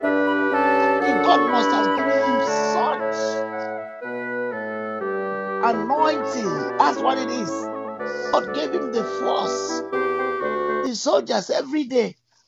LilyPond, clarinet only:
\new Staff \with { instrumentName = "Clarinet" } { \time 2/4 \key a \mixolydian \tempo 4 = 123 g'2 | a'4 b'4 | cis''4 d''4 | e''4 fis''8 e''8 |
b'4 a'4 | g'4. e'8 | a'4 g'4 | e'4. r8 |
b'4 a'4 | g'4. e'8 | \key c \lydian g'4 fis'4 | }